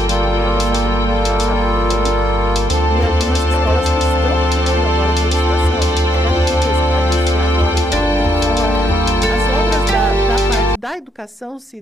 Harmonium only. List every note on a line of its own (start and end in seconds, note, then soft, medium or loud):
0.07 1.03 G3 medium
0.07 1.03 A#3 medium
0.07 1.04 F4 medium
0.11 1.05 A4 loud
1.05 2.65 G3 loud
1.05 2.66 A#3 medium
1.05 2.67 F4 medium
1.05 2.67 A4 loud
2.68 3.63 F3 medium
2.68 3.64 C4 medium
2.68 3.64 D4 medium
2.72 3.65 A4 medium
3.65 5.26 F3 loud
3.65 5.27 C4 medium
3.65 5.27 D4 medium
3.69 5.28 A4 loud
5.29 6.24 F3 medium
5.29 6.25 C4 medium
5.29 6.25 D4 medium
5.33 6.26 A4 medium
6.26 7.87 F3 loud
6.26 7.88 C4 medium
6.26 7.88 D4 medium
6.30 7.89 A4 loud
7.90 8.85 G3 medium
7.90 8.86 A#3 medium
7.90 8.86 F4 medium
7.90 8.87 A4 loud
8.87 10.48 G3 loud
8.87 10.49 A#3 medium
8.87 10.49 F4 medium
8.87 10.50 A4 loud
10.51 10.75 G3 medium
10.51 10.75 A#3 medium
10.51 10.75 F4 medium
10.51 10.75 A4 loud